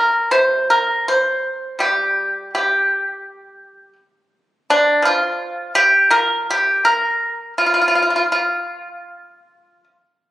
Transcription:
Already playing: G3 A#4
0.31 C3 C5
0.70 A#4
1.08 C5
1.79 G3 G4
2.55 G4
4.70 D4
5.02 F3 F4
5.75 G4
6.10 A#2 A#4
6.50 G4
6.85 A#4
7.58 F4
7.66 F4
7.74 F4
7.81 F4
7.88 F4
7.95 F4
8.02 F4
8.10 F4
8.16 F4
8.32 F4

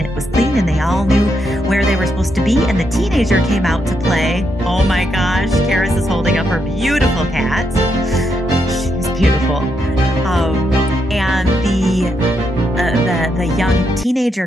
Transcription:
Already playing: F1 F3 A3 F4 C5 A5
0.16 F2 A3 F4, taiko low
0.33 C2 C3 G3 C4 D#4 G4 C5 D#5, taiko
0.52 C3 C4 D#4 C5
0.71 C2 C3 D#3 C4 G4
0.89 C3 D#3 C4 D#4 C5, taiko low
1.08 C2 C3 C4 G4 D#5, taiko
1.26 C3 G3 C4 D#4 C5
1.45 C2 C3 D#3 C4 G4, taiko low
1.63 C3 G3 C4 D#4 C5
1.81 C2 C3 C4 G4 D#5
2.00 C3 G3 C4 D#4 C5
2.19 taiko low
2.37 C3 C4 D#4 C5
2.55 A#1 A#2 F3 A#3 C4 D4 A#4 D5, taiko
2.75 A#2 C4 F4 A#4 C5
2.93 A#1 A#2 C4 D4 A#4
3.11 A#2 C4 D4 F4 C5, taiko low
3.30 A#1 A#2 A#3 C4 A#4 D5, taiko
3.49 A#2 C4 F4 C5
3.67 A#1 A#2 C4 D4 A#4, taiko low
3.85 A#2 C4 F4 C5
4.03 A#1 A#2 A#3 C4 A#4 D5
4.22 A#2 C4 F4 C5
4.42 taiko low
4.59 A#2 C4 F4 A#4 C5
4.77 G1 G2 D3 G3 A#3 A#4 D5, taiko
4.96 G2 A#3 G4 A#4
5.14 G1 G2 A#3 D4 G4
5.33 G2 A#3 G4 A#4, taiko low
5.51 G1 G2 G3 A#3 A#4 D5, taiko
5.69 G2 A#3 D4 G4 A#4
5.87 G1 G2 A#3 D4 G4, taiko low
6.06 G2 A#3 D4 G4 A#4
6.25 G1 G2 G3 A#3 A#4 D5
6.44 G2 A#3 D4 G4 A#4
6.64 taiko low
6.81 G2 A#3 G4 A#4
7.00 F1 F2 C3 F3 A3 C4 F4 A4 C5 F5, taiko
7.18 F2 C4 F4 C5
7.37 F1 F2 A3 C4 A4
7.55 F2 A3 C4 F4 C5, taiko low
7.74 F1 F2 F3 C4 A4 F5, taiko
7.92 F2 C4 F4 C5
8.11 F1 F2 A3 C4 A4, taiko low
8.30 F2 C4 F4 C5
8.48 F1 F2 F3 C4 A4 F5
8.67 F2 C4 F4 C5
8.86 taiko low
9.04 F2 C4 F4 C5
9.23 C2 C3 G3 C4 D#4 G4 D#5, taiko
9.41 C3 C4 D#4 C5
9.60 C2 C3 D#3 C4 G4
9.78 C3 D#3 C4 D#4 C5, taiko low
9.97 C2 C3 C4 G4 D#5, taiko
10.15 C3 G3 C4 D#4 C5
10.34 C2 C3 D#3 C4 G4, taiko low
10.53 C3 G3 C4 D#4 C5
10.70 C2 C3 C4 G4 D#5
10.90 C3 G3 C4 D#4 C5
11.09 taiko low
11.27 C3 C4 D#4 C5
11.45 A#1 A#2 C3 F3 A#3 C4 D4 A#4 D5, taiko
11.64 A#2 C4 F4 A#4 C5
11.81 A#1 A#2 C4 D4 A#4
12.00 A#2 C4 D4 F4 C5
12.18 A#1 A#2 A#3 C4 A#4 D5, taiko
12.38 A#2 C4 F4 C5
12.56 A#1 A#2 C4 D4 A#4
12.75 A#2 C4 F4 C5
12.93 A#1 A#2 A#3 C4 A#4 D5
13.12 A#2 C4 F4 C5
13.49 A#2 C4 F4 A#4 C5
13.67 G1 G2 D3 G3 A#3 A#4 D5, taiko
13.86 G2 A#3 G4 A#4

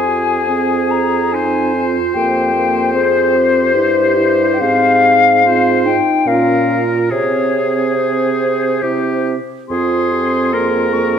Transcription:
Already playing: F2 C4 G#4 G#5
0.06 G4
0.49 C4 G#4
0.91 A#5
1.32 C4 D#4 C5 G#5
1.74 F4
2.14 F2 A#3 G4 G5
2.55 A#3
2.93 C4 G#4 C5
3.35 G4
3.74 G2 E4
4.17 E4
4.54 G5
4.60 G#2 C4 F5
5.44 C4 F4 C5
5.85 D#4 G5
6.26 A#2 C#4 F4 A#4 F5
7.11 C3 C4 G#4 C#5
7.89 C#5
7.96 C5
8.83 C3 C4 E4 G4
9.69 F2 C4 F4 G#4 C6
10.13 G4
10.53 A#3 G#4 A#4
10.93 A#3 C#6

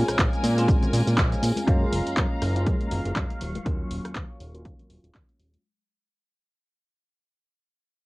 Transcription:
Already playing: G#3 C4 C#4 F4 A#4 G#5
0.08 A#1, cross-stick, closed hi-hat, tambourine, shaker
0.19 A#1, kick, clap, closed hi-hat, shaker
0.33 closed hi-hat, high conga, shaker
0.43 A#2, open hi-hat, tambourine, shaker
0.57 G#3 C4 C#4 F4, closed hi-hat, tambourine, shaker
0.68 A#1, kick, closed hi-hat, tambourine, high conga, shaker
0.83 closed hi-hat, low conga, shaker
0.93 A#2, open hi-hat, tambourine, shaker
1.07 A#2, closed hi-hat, tambourine, shaker
1.18 A#1, kick, clap, closed hi-hat, shaker
1.32 closed hi-hat, high conga, shaker
1.43 A#2, open hi-hat, tambourine, shaker
1.56 closed hi-hat, tambourine, high conga, shaker
1.67 F#2 F#3 G#3 A#3 C#4 F4 F5 A#5, kick, closed hi-hat
1.92 F#1, open hi-hat, tambourine
2.06 F#2, closed hi-hat, tambourine
2.17 F#2, kick, clap, closed hi-hat
2.42 F#1, cross-stick, open hi-hat, tambourine
2.55 G#3 A#3 C#4 F4, closed hi-hat, tambourine
2.67 F#2, kick, closed hi-hat, tambourine, high conga
2.81 closed hi-hat
2.91 F#1, open hi-hat, tambourine, low conga
3.06 F#1, closed hi-hat, tambourine
3.16 F#2, kick, clap, closed hi-hat
3.30 closed hi-hat, high conga
3.41 D#1 C#6, open hi-hat, tambourine
3.55 closed hi-hat, tambourine, high conga
3.65 D#2 F#3 A#3 C#4 F4, kick, closed hi-hat
3.91 D#1, open hi-hat, tambourine
4.05 D#2, cross-stick, closed hi-hat
4.15 D#2, kick, clap, closed hi-hat
4.40 D#1, open hi-hat
4.54 F#3 A#3 C#4 F4, closed hi-hat
4.65 D#2, kick, closed hi-hat, tambourine, high conga
4.79 closed hi-hat, low conga
4.90 D#1, open hi-hat
5.04 D#1, closed hi-hat
5.15 D#2, kick, clap, closed hi-hat
5.29 closed hi-hat, high conga
5.39 D#1, open hi-hat, tambourine
5.53 closed hi-hat, tambourine, high conga

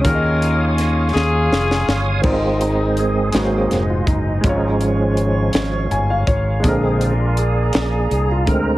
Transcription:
Already playing: D#6
0.01 D#3 C#4 F4 A#4
0.05 D#2 C#4 F4 G#4 C#5 F5 G#5, kick, closed hi-hat
0.15 D#5
0.42 closed hi-hat
0.78 snare, closed hi-hat
1.13 D#2 C#4 F4 G#4, snare
1.51 F1, snare
1.71 snare
1.88 G1, snare
2.22 G#1 G#2 D#3 G#3 C4 D#4 F4 G#4 D#5 G#5 C6 D#6, kick, crash
2.26 D5
2.33 D#5
2.61 D#4, closed hi-hat
2.97 G#4, closed hi-hat
3.32 G#1 G#2 F#3 G#3 A#3 C4 D#4 F#4 B4 D#5 F#5, snare, closed hi-hat
3.43 C5
3.71 F1, snare, closed hi-hat
3.90 F4
4.07 F#1 D#4, kick, closed hi-hat
4.41 G#1 G#3 C#4 C#5 F5 C#6, kick, closed hi-hat
4.45 G#2 F3 G#3 C#4 F4
4.49 C#5
4.81 closed hi-hat
5.17 closed hi-hat
5.53 G#1 F3 G#3 C#4, snare, closed hi-hat
5.91 G1 G#5, closed hi-hat
6.10 F5
6.27 G#1 C#5, kick, closed hi-hat
6.60 G#3 D4
6.64 A#1 A#2 D3 G#3 C4 F4 G#4 D5 G#5 A#5, kick, closed hi-hat
6.68 A#4
7.01 F4, closed hi-hat
7.37 G#4, closed hi-hat
7.73 A#1, snare, closed hi-hat
8.11 C2, closed hi-hat
8.31 F4
8.46 D2 D3 G#3 C4 A#4, kick, closed hi-hat

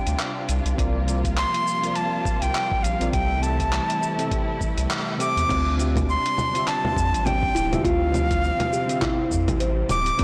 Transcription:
Already playing: C3 G3 D4 F4 G5
0.07 D2, closed hi-hat, cabasa
0.19 clap, closed hi-hat, cabasa
0.49 C2, closed hi-hat, cabasa
0.66 C2, closed hi-hat, cabasa
0.76 C2 C3 F3 G3 A#3 C4 F4 A#4 D5, kick, closed hi-hat, cabasa
1.06 C3 C4 F4 A#4 D5, closed hi-hat, cabasa
1.25 kick, closed hi-hat, cabasa
1.37 C6, clap, cabasa
1.54 closed hi-hat
1.67 cabasa
1.79 C3 C4 F4
1.84 A#4 D5, closed hi-hat, cabasa
1.95 A5, closed hi-hat, cabasa
2.25 kick, cabasa
2.42 C2 G5, closed hi-hat, cabasa
2.55 clap, closed hi-hat, cabasa
2.72 kick
2.83 A#1 F5, closed hi-hat, cabasa
2.99 A#1 C3 C4 F4 A#4 D5, closed hi-hat, cabasa
3.12 C2 C3 E3 A3 C4 E4 G4 A4 E5 G5, kick, closed hi-hat, cabasa
3.39 C3 C4 G4 A5, closed hi-hat
3.43 A4 E5, cabasa
3.60 kick, closed hi-hat, cabasa
3.73 clap, cabasa
3.90 closed hi-hat
4.03 cabasa
4.17 C3 C4 G4 A4 E5, closed hi-hat, cabasa
4.31 kick, closed hi-hat, cabasa
4.61 kick, cabasa
4.78 C2, closed hi-hat, cabasa
4.91 clap, closed hi-hat, cabasa
5.18 C3 C4 G4 A4 E5 D6, closed hi-hat, cabasa
5.37 E2, closed hi-hat, cabasa
5.47 D2 C3 D3 G3 C4 D4 F4 G4 E5, kick, closed hi-hat, crash, low conga, cabasa
5.77 D3 C4 F4 G4 E5, closed hi-hat, cabasa
5.96 kick, closed hi-hat, low conga, cabasa
6.09 C6, cabasa
6.26 closed hi-hat
6.38 low conga, cabasa
6.51 D3 C4 F4
6.55 G4 E5, closed hi-hat, cabasa
6.67 A5, clap, closed hi-hat, cabasa
6.85 low conga
6.96 F2, kick, cabasa
7.13 A1, closed hi-hat, cabasa
7.25 C4 G5, closed hi-hat, low conga, cabasa
7.43 kick
7.55 D1 E4, closed hi-hat, cabasa
7.70 D3 C4 F4 G4 E5, closed hi-hat, low conga, cabasa
7.79 D3 G5
7.83 D2 C4 F4 G4 E5 F5, kick, closed hi-hat, cabasa
8.10 D3 F3 C4
8.14 G4 F5, closed hi-hat, low conga, cabasa
8.31 kick, closed hi-hat, cabasa
8.44 cabasa
8.60 closed hi-hat, low conga
8.73 G4, cabasa
8.87 D3 C4 F4 G4, closed hi-hat, cabasa
8.91 E5
9.02 E4, kick, clap, closed hi-hat, low conga, cabasa
9.31 F2, kick, cabasa
9.48 A1, closed hi-hat, low conga, cabasa
9.60 C5, closed hi-hat, cabasa
9.89 D1 D6, closed hi-hat, low conga, cabasa
10.06 closed hi-hat, cabasa
10.17 C2 C3 F3 G3 A#3 C4 F4 A#4, kick, closed hi-hat, cabasa

